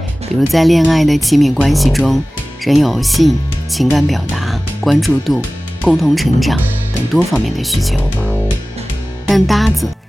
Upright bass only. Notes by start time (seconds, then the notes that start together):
0.46 D#2
0.84 B1
1.22 A#1
1.60 F#1
1.99 G#1
2.23 muted upright bass stroke
2.37 B1
2.75 A#1
2.88 G#1
3.00 F#1
3.14 C#2
3.52 D#2
3.90 F2
4.28 F#2
4.67 G#2
5.05 F#2
5.29 muted upright bass stroke
5.43 F2
5.81 D#2
6.19 C#2
6.58 G#1
6.97 A#1
7.21 muted upright bass stroke
7.35 B1
7.74 F#1
8.12 G#1
8.51 A#1
8.89 B1
9.28 C#2
9.67 D#2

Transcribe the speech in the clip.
比如在恋爱的亲密关系中，人有性。情感表达、关注度、共同成长等多方面的需求，但搭子